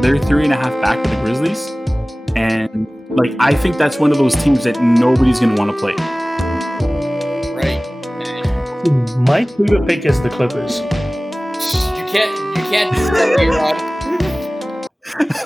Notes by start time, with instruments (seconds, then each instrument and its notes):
Already playing: fm electric piano G3 B3 D4 F#4 A4, tenor saxophone B3
0.03 slap bass G1, closed hi-hat, tambourine
0.21 slap bass C2, fm electric piano G3 A3 C4 E4 A4, tenor saxophone C4, kick, closed hi-hat, tambourine
0.44 closed hi-hat, tambourine
0.64 closed hi-hat
0.85 muted slap bass stroke, closed hi-hat, tambourine
1.05 slap bass C2, snare, closed hi-hat, tambourine
1.26 closed hi-hat, tambourine
1.46 snare, closed hi-hat
1.67 closed hi-hat, tambourine
1.87 slap bass A2, kick, closed hi-hat, tambourine
2.08 closed hi-hat, tambourine
2.28 slap bass A2, kick, closed hi-hat
2.50 closed hi-hat, tambourine
3.09 fm electric piano G3 A3 C4 E4 A4
3.50 slap bass A1, fm electric piano G3 C4 E4 A4 B4, tenor saxophone C4, kick, closed hi-hat, tambourine
3.73 closed hi-hat, tambourine
3.92 tenor saxophone D4, closed hi-hat
4.14 closed hi-hat, tambourine
4.34 slap bass A1, snare, closed hi-hat, tambourine
4.55 closed hi-hat, tambourine
4.74 tenor saxophone E4, closed hi-hat
4.96 closed hi-hat, tambourine
5.16 slap bass G2, tenor saxophone F#4, kick, closed hi-hat, tambourine
5.37 closed hi-hat, tambourine
5.56 tenor saxophone G4, closed hi-hat
5.79 closed hi-hat, tambourine
5.98 tenor saxophone E4, snare, closed hi-hat, tambourine
6.20 closed hi-hat, tambourine
6.38 slap bass E2, fm electric piano G3 B3 C4 E4 A4, closed hi-hat
6.61 closed hi-hat, tambourine
6.79 slap bass D2, fm electric piano C3 F#3 D4 E4 B4, tenor saxophone D4, kick, closed hi-hat, tambourine
7.02 closed hi-hat, tambourine
7.21 closed hi-hat
7.43 muted slap bass stroke, closed hi-hat, tambourine
7.62 slap bass D2, tenor saxophone D4, snare, closed hi-hat, tambourine
7.84 closed hi-hat, tambourine
8.03 tenor saxophone B3, closed hi-hat
8.25 closed hi-hat, tambourine
8.44 slap bass C2, kick, closed hi-hat, tambourine
8.66 closed hi-hat, tambourine
8.85 closed hi-hat
9.07 closed hi-hat, tambourine
9.27 snare, closed hi-hat, tambourine
9.48 closed hi-hat, tambourine
9.67 slap bass A1, fm electric piano F#3 C4 D4 E4 B4, kick, closed hi-hat
9.89 closed hi-hat, tambourine
10.08 slap bass G1, fm electric piano G3 B3 D4 A4 F#5, tenor saxophone B3, kick, closed hi-hat, tambourine
10.31 closed hi-hat, tambourine
10.50 tenor saxophone D4, closed hi-hat
10.72 closed hi-hat, tambourine
10.91 slap bass G1, snare, closed hi-hat, tambourine
11.13 closed hi-hat, tambourine
11.32 tenor saxophone E4, closed hi-hat
11.54 closed hi-hat, tambourine
11.73 slap bass D2, tenor saxophone F#4, kick, closed hi-hat, tambourine
11.95 closed hi-hat, tambourine
12.14 tenor saxophone G4, closed hi-hat
12.36 closed hi-hat, tambourine
12.56 tenor saxophone F#4, snare, closed hi-hat, tambourine
12.77 closed hi-hat, tambourine
12.96 slap bass D2, fm electric piano G3 B3 D4 F#4 A4, closed hi-hat
13.19 closed hi-hat, tambourine
13.36 slap bass C2, fm electric piano G3 A3 C4 E4 A4, tenor saxophone E4, kick, closed hi-hat, tambourine
13.60 closed hi-hat, tambourine
13.79 closed hi-hat
14.01 muted slap bass stroke, closed hi-hat, tambourine
14.20 slap bass C2, tenor saxophone D4, snare, closed hi-hat, tambourine
14.42 closed hi-hat, tambourine
14.61 tenor saxophone C4, closed hi-hat
14.83 closed hi-hat, tambourine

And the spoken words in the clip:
They're three and a half back of the Grizzlies, and like I think that's one of those teams that nobody's going to want to play. Right. My favorite pick is the Clippers. You can't you can't do that, Rod.